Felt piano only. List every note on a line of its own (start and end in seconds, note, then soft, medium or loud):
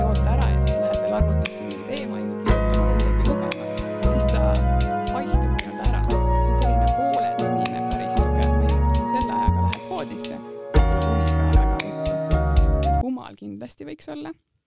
0.00 2.46 G#2 medium
0.00 2.50 F#3 medium
0.00 2.51 A#4 medium
0.00 2.50 C5 loud
0.00 2.50 D#5 medium
2.46 3.11 G#2 loud
2.46 3.12 F3 loud
2.46 3.13 B4 loud
2.51 3.14 D#5 loud
3.24 3.89 G#2 medium
3.24 3.90 F3 medium
3.24 3.90 B4 medium
3.28 3.91 C#5 medium
4.01 4.09 G2 medium
4.01 5.74 F3 medium
4.01 5.75 B4 medium
4.06 5.77 G#2 medium
4.06 5.76 D#5 medium
6.08 7.16 A#2 medium
6.08 7.17 F3 medium
6.08 7.18 G#4 medium
6.13 7.18 C#5 medium
7.38 8.03 A#2 medium
7.38 8.04 F3 medium
7.38 8.04 G#4 medium
7.42 8.05 C#5 medium
8.15 9.87 A#2 medium
8.15 9.88 F3 medium
8.15 9.89 G#4 medium
8.20 9.89 C#5 medium
10.74 11.39 D#3 loud
10.74 11.40 C#4 loud
10.74 11.41 F#4 loud
10.79 11.41 F5 loud
11.52 12.17 D#3 medium
11.52 12.17 C#4 medium
11.52 12.18 F#4 medium
11.56 12.19 F#5 medium
12.29 13.01 D#3 medium
12.29 13.01 C#4 medium
12.29 13.01 F#4 medium
12.34 13.01 F5 medium